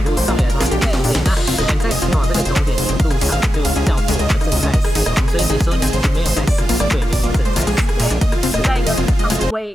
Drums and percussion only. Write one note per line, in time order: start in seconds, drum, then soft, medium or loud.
0.06 cross-stick medium
0.06 closed hi-hat medium
0.17 open hi-hat loud
0.28 closed hi-hat medium
0.39 kick loud
0.39 closed hi-hat medium
0.50 closed hi-hat medium
0.61 snare medium
0.61 open hi-hat loud
0.66 closed hi-hat medium
0.71 closed hi-hat medium
0.82 kick loud
0.82 snare medium
0.82 clap loud
0.82 closed hi-hat medium
0.93 snare medium
0.93 closed hi-hat medium
1.04 open hi-hat loud
1.15 snare medium
1.15 closed hi-hat medium
1.26 kick loud
1.26 closed hi-hat medium
1.26 crash medium
1.26 ride medium
1.37 cross-stick medium
1.37 closed hi-hat medium
1.47 open hi-hat loud
1.47 ride medium
1.58 cross-stick medium
1.58 closed hi-hat medium
1.69 kick loud
1.69 clap loud
1.69 closed hi-hat medium
1.69 ride medium
1.80 cross-stick medium
1.80 closed hi-hat medium
1.91 open hi-hat loud
1.91 ride medium
2.02 closed hi-hat medium
2.13 kick loud
2.13 closed hi-hat medium
2.13 ride medium
2.24 closed hi-hat medium
2.34 open hi-hat loud
2.34 ride medium
2.40 closed hi-hat medium
2.45 closed hi-hat medium
2.56 kick loud
2.56 clap loud
2.56 closed hi-hat medium
2.56 ride medium
2.67 closed hi-hat medium
2.78 open hi-hat loud
2.78 ride medium
2.89 closed hi-hat medium
3.00 kick loud
3.00 closed hi-hat medium
3.00 ride medium
3.11 cross-stick medium
3.11 closed hi-hat medium
3.21 open hi-hat loud
3.21 ride medium
3.32 cross-stick medium
3.32 closed hi-hat medium
3.43 kick loud
3.43 clap loud
3.43 closed hi-hat medium
3.43 ride medium
3.54 cross-stick medium
3.54 closed hi-hat medium
3.65 open hi-hat loud
3.65 ride medium
3.76 closed hi-hat medium
3.87 kick loud
3.87 closed hi-hat medium
3.87 ride medium
3.97 closed hi-hat medium
4.08 open hi-hat loud
4.08 ride medium
4.14 closed hi-hat medium
4.19 closed hi-hat medium
4.30 kick loud
4.30 clap loud
4.30 closed hi-hat medium
4.30 ride medium
4.41 cross-stick medium
4.41 closed hi-hat medium
4.52 open hi-hat loud
4.52 ride medium
4.63 closed hi-hat medium
4.74 kick loud
4.74 closed hi-hat medium
4.74 ride medium
4.84 cross-stick medium
4.84 closed hi-hat soft
4.95 open hi-hat loud
4.95 ride medium
5.06 cross-stick medium
5.06 closed hi-hat soft
5.17 kick loud
5.17 clap loud
5.17 closed hi-hat medium
5.17 ride medium
5.28 cross-stick medium
5.28 closed hi-hat medium
5.39 open hi-hat loud
5.39 ride medium
5.50 closed hi-hat soft
5.61 kick loud
5.61 closed hi-hat medium
5.61 ride medium
5.71 closed hi-hat medium
5.82 open hi-hat loud
5.82 ride medium
5.88 closed hi-hat medium
5.93 closed hi-hat medium
6.04 kick loud
6.04 clap loud
6.04 closed hi-hat medium
6.04 ride medium
6.15 closed hi-hat medium
6.26 open hi-hat loud
6.26 ride medium
6.37 closed hi-hat medium
6.47 kick loud
6.47 closed hi-hat medium
6.47 ride medium
6.58 cross-stick medium
6.58 closed hi-hat soft
6.69 open hi-hat loud
6.69 ride medium
6.80 cross-stick medium
6.80 closed hi-hat medium
6.91 kick loud
6.91 clap loud
6.91 closed hi-hat medium
6.91 ride medium
7.02 cross-stick medium
7.02 closed hi-hat medium
7.13 kick medium
7.13 open hi-hat loud
7.13 ride medium
7.24 closed hi-hat medium
7.34 kick loud
7.34 closed hi-hat medium
7.34 ride medium
7.45 closed hi-hat medium
7.56 open hi-hat loud
7.56 ride medium
7.62 closed hi-hat medium
7.67 closed hi-hat medium
7.78 kick loud
7.78 clap loud
7.78 closed hi-hat medium
7.78 ride medium
7.89 cross-stick medium
7.89 closed hi-hat medium
8.00 open hi-hat loud
8.00 ride medium
8.10 closed hi-hat medium
8.21 kick loud
8.21 closed hi-hat medium
8.21 ride medium
8.32 cross-stick medium
8.32 closed hi-hat soft
8.43 open hi-hat loud
8.43 ride medium
8.54 cross-stick medium
8.54 closed hi-hat medium
8.65 kick loud
8.65 clap loud
8.65 closed hi-hat medium
8.65 ride medium
8.76 cross-stick medium
8.76 closed hi-hat medium
8.87 open hi-hat loud
8.87 ride medium
8.97 closed hi-hat soft
9.08 kick loud
9.08 closed hi-hat medium
9.08 ride medium
9.19 closed hi-hat medium
9.30 open hi-hat loud
9.30 ride medium
9.35 closed hi-hat medium
9.41 closed hi-hat medium